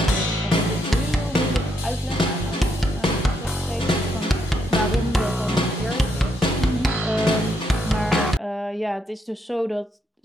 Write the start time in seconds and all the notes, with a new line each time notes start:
0.08 A1, kick, crash
0.51 snare, open hi-hat
0.83 snare
0.93 A1, kick, open hi-hat
1.14 kick
1.34 A1, snare, open hi-hat
1.56 G1, kick
1.78 open hi-hat
2.09 snare
2.20 snare, open hi-hat
2.40 G1
2.52 snare
2.61 G1, kick, open hi-hat
2.83 kick
3.04 G1, snare, open hi-hat
3.24 F#1, kick
3.45 F#1, open hi-hat
3.79 snare
3.89 snare, open hi-hat
4.21 snare
4.31 F#1, kick, open hi-hat
4.52 kick
4.73 F#1, snare, open hi-hat
4.94 C#2, kick
5.14 B1, kick, open hi-hat
5.47 snare
5.57 snare, open hi-hat
5.80 B1
5.90 snare
5.99 B1, kick, open hi-hat
6.21 kick
6.42 F#1, snare, open hi-hat
6.63 A1, kick
6.85 A1, kick, crash
7.16 snare
7.27 snare, open hi-hat
7.60 snare
7.70 A1, kick, open hi-hat
7.91 kick
8.11 D2, snare, open hi-hat
8.33 G1, kick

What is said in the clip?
En dat is dan altijd heel moeilijk uitleggen aan, aan opdrachtgevers van waarom dat dan niet eerlijk is. Mhm. Ehm, maar eh, ja, het is dus zo dat,